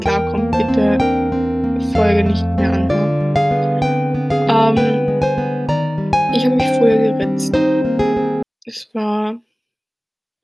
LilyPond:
\new Staff \with { instrumentName = "Nylon-string guitar" } { \time 3/4 \key c \major \tempo 4 = 64 << { <bes' g''>8 <c'' a''>8 <bes' g''>4 <a' f''>8 r8 | \key c \minor <f' d''>8 <aes' f''>8 <b' g''>8 <aes' f''>8 <b' g''>8 <c'' aes''>8 | <d'' bes''>8 <c'' aes''>8 <c'' g''>4 <ees' c''>8 <c' aes'>8 | } \\ { \tuplet 3/2 { e,8 bes8 c'8 d'8 c'8 bes8 f,8 a8 <a c'>8 } | \tuplet 3/2 { d8 g8 b8 c'8 b8 g8 b8 aes8 b8 } | \tuplet 3/2 { ees8 g8 c'8 d'8 c'8 g8 c'8 bes8 c'8 } | } >> }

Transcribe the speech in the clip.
klarkommt, bitte Folge nicht mehr anhören. Ähm ich habe mich früher geritzt. Es war